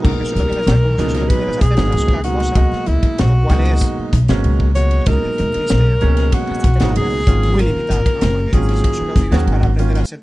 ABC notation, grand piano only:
X:1
M:4/4
L:1/16
Q:1/4=96
K:G#m
V:1 name="Grand piano" clef=bass
[B,,F,G,A,D]4- [B,,F,G,A,D] z [A,,B,,F,G,D]4 z [B,,F,G,A,D]2 z [B,,F,G,A,D]2 | [B,,F,G,A,d]4- [B,,F,G,A,d] z [B,,F,G,A,D]4 z [B,,F,G,A,C]2 z [B,,F,G,A,F]2 | [B,,F,G,A,D]4- [B,,F,G,A,D] z [B,,F,G,A,C]4 z [B,,F,G,A,D]2 z [D,F,A,C^E]2- | [D,F,A,C^E]4 z2 [D,F,A,CE]4 z [D,F,A,CF]2 z [D,F,A,CE]2 |]